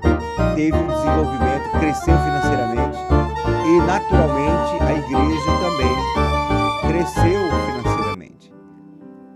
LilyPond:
<<
  \new Staff \with { instrumentName = "Violin section" } { \time 3/4 \key d \phrygian \tempo 4 = 177 r2. | r2. | r2. | a''2. |
bes''2. | c'''2. | d'''4 d'''4 a''4 | c'''2 d'''4 | }
  \new Staff \with { instrumentName = "Bandoneon" } { \time 3/4 \key d \phrygian << { bes''8 bes''8 ees'''8 r8 ees''8 ees''8~ | ees''8 g''8 g''8 bes''16 a''16 g''8. f''16 | fis''2 d''8 fis''8 | f''8 a''16 bes''8. c'''8 bes''8 a''8 |
g''8 d''4. ees''8 a''8 | g''8 bes''16 c'''8. d'''8 c'''8 bes''8 | a''8 d''4~ d''16. ees''32 d''8 fis''8 | aes''8 aes''8 c'''8 aes''8 bes''8 a''8 | } \\ { bes'8 bes'8 ees''8 r8 ees'8 ees'8~ | ees'8 g'8 g'8 bes'16 a'16 g'8. f'16 | fis'2 d'8 fis'8 | f'8 a'16 bes'8. c''8 bes'8 a'8 |
g'8 d'4. ees'8 a'8 | g'8 bes'16 c''8. d''8 c''8 bes'8 | a'8 d'4. d'8 fis'8 | aes'8 aes'8 c''8 aes'8 bes'8 a'8 | } >> }
  \new Staff \with { instrumentName = "Bandoneon" } { \time 3/4 \key d \phrygian <ees' f' g'>8 r8 <ees' f' g'>8 r8 <ees' f' g'>8 r8 | <c' ees' g'>8 r8 <c' ees' g'>8 r8 <c' ees' g'>8 r8 | <a d' fis'>8 r8 <a d' fis'>8 r8 <a d' fis'>8 r8 | <a d' f'>8 r8 <a d' f'>8 r8 <a d' f'>8 r8 |
<bes d' g'>8 r8 <bes d' g'>8 r8 <bes d' g'>8 r8 | <c' ees' g'>8 r8 <c' ees' g'>8 r8 <c' ees' g'>8 r8 | <a d' g'>8 r8 <a d' g'>8 r8 <a d' fis'>8 r8 | <aes c' ees'>8 r8 <aes c' ees'>8 r8 <aes c' ees'>8 r8 | }
  \new Staff \with { instrumentName = "Nylon-string guitar" } { \time 3/4 \key d \phrygian <ees g ees' f'>16 r8. <ees g ees' f'>8 r8 <ees g ees' f'>8 r8 | <ees g c' g'>16 r8. <ees g c' g'>8 r8 <ees g c' g'>8 r8 | <d a d' fis'>16 r8. <d a d' fis'>8 r8 <d a d' fis'>8 r8 | <d a d' f'>16 r8. <d a d' f'>8 r8 <d a d' f'>8 r8 |
<d bes d' g'>16 r8. <d bes d' g'>8 r8 <d bes d' g'>8 r8 | <ees g c' g'>16 r8. <ees g c' g'>8 r8 <ees g c' g'>8 r8 | <d a d' g'>16 r8. <d a d' g'>8 r8 <d a d' fis'>8 r8 | <ees aes c' ees' aes'>16 r8. <ees aes c' ees' aes'>8 r8 <ees aes c' ees' aes'>8 r8 | }
  \new Staff \with { instrumentName = "Double bass" } { \clef bass \time 3/4 \key d \phrygian ees,8 r8 bes,,8 r8 ees,8 cis,8 | ees,8 r8 ees,8 r8 ees,8 r8 | d,8 r8 a,,8 r8 d,8 r8 | d,8 r8 a,,8 r8 d,8 r8 |
d,8 r8 d,8 r8 d,8 cis,8 | ees,8 r8 ees,8 r8 ees,8 c,8 | d,8 r8 a,,8 r8 d,8 r8 | aes,,8 r8 ees,8 r8 aes,,8 g,,8 | }
>>